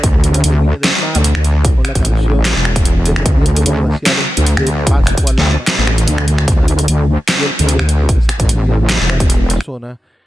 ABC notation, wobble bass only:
X:1
M:4/4
L:1/16
Q:"Swing 16ths" 1/4=149
K:Dm
V:1 name="Wobble bass" clef=bass
D,,4 D,,3 z4 D,,2 D,,3- | D,, z2 A,,,6 E,,,6 F,,, | D,,4 D,,3 z4 D,,2 D,,3- | D,, F,,,2 z2 D,,2 z2 A,,,3 D,,4 |
D,,4 D,,3 z4 D,,2 D,,3- | D,, z2 A,,,6 E,,,6 z |]